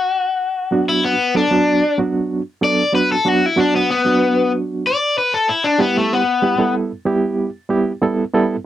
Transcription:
Already playing: overdriven electric guitar F#4
0.71 reed electric piano F#3 B3 D4 F#4
0.89 overdriven electric guitar E4
1.05 overdriven electric guitar B3
1.35 reed electric piano F#3 B3 D4 A4, overdriven electric guitar D4
1.51 reed electric piano F#3 B3 D4 F#4
1.98 reed electric piano F#3 B3 D4 F#4
2.61 reed electric piano F#3 B3 D4 A4, overdriven electric guitar D5
2.92 reed electric piano F#3 B3 D4 F#4, overdriven electric guitar B4
3.12 overdriven electric guitar A4
3.25 reed electric piano F#3 B3 D4 F#4, overdriven electric guitar F#4
3.46 overdriven electric guitar E4
3.56 reed electric piano F#3 B3 D4 F#4, overdriven electric guitar D4
3.76 overdriven electric guitar B3
3.91 overdriven electric guitar B3
4.05 reed electric piano F#3 B3 D4 F#4
4.87 overdriven electric guitar D5
5.18 overdriven electric guitar B4
5.34 overdriven electric guitar A4
5.49 overdriven electric guitar E4
5.64 overdriven electric guitar D4
5.78 reed electric piano G3 B3 E4 G4, overdriven electric guitar B3
5.97 overdriven electric guitar A3
6.13 overdriven electric guitar B3
6.42 reed electric piano G3 B3 E4 G4
6.59 reed electric piano G3 B3 E4 A4
7.05 reed electric piano G3 B3 E4 G4
7.69 reed electric piano G3 B3 E4 G4
8.02 reed electric piano G3 B3 E4 A4
8.34 reed electric piano G3 B3 E4 A4

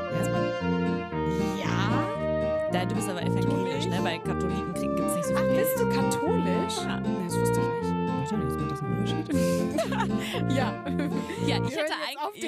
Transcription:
Already playing: trumpet F4
0.07 tuba A#1, flugelhorn C5
0.34 steel-string acoustic guitar A#3 D4 F4
0.61 tuba F2, flugelhorn A#4
0.86 steel-string acoustic guitar A#3 D4 F4
1.11 tuba D#2, trumpet D#4, flugelhorn A#4
1.39 steel-string acoustic guitar A#3 D#4 G4
1.63 tuba A#1
1.89 steel-string acoustic guitar A#3 D#4 G4, flugelhorn D5
2.14 tuba D#2, flugelhorn D#5
2.41 steel-string acoustic guitar A#3 D#4 G4
2.67 tuba A#1, trumpet D#4, flugelhorn F4
2.94 steel-string acoustic guitar A#3 D#4 G4, flugelhorn G#4
3.20 tuba A#1, flugelhorn A#4
3.46 steel-string acoustic guitar A#3 D4 F4
3.72 tuba A#1, flugelhorn A4
3.96 steel-string acoustic guitar A#3 D4 F4
4.23 tuba D#2, flugelhorn G4
4.49 steel-string acoustic guitar A#3 D#4 G4
4.73 tuba C#2, flugelhorn D5
4.99 steel-string acoustic guitar A#3 D#4 G4
5.23 tuba C2, flugelhorn C5
5.49 steel-string acoustic guitar C4 D#4 G4
5.75 tuba C2, flugelhorn A#4
6.00 steel-string acoustic guitar C4 D#4 G4
6.26 tuba F2, flugelhorn A4
6.52 steel-string acoustic guitar A3 C4 F4
6.77 tuba C2, flugelhorn F4
7.03 steel-string acoustic guitar A3 C4 F4, flugelhorn A4
7.29 tuba A#1, flugelhorn A#4
7.55 steel-string acoustic guitar A#3 C4 F4
7.81 tuba F2, flugelhorn A4
8.07 steel-string acoustic guitar A#3 C4 F4
8.33 tuba D#2, flugelhorn G4
8.58 steel-string acoustic guitar A#3 D#4 G4
8.82 tuba A#1, flugelhorn G4
9.07 steel-string acoustic guitar A#3 D#4 G4
9.33 tuba F2, flugelhorn C5
9.58 steel-string acoustic guitar A3 C4 F4
9.83 tuba C2
10.09 steel-string acoustic guitar A3 C4 F4, flugelhorn G4
10.33 tuba A#1, flugelhorn F4
10.60 steel-string acoustic guitar A#3 D4 F4
10.84 tuba F2, flugelhorn F4
11.12 steel-string acoustic guitar A#3 D4 F4, flugelhorn A4
11.36 tuba A#1, trumpet A#3, flugelhorn A#4
11.64 steel-string acoustic guitar A#3 D4 F4

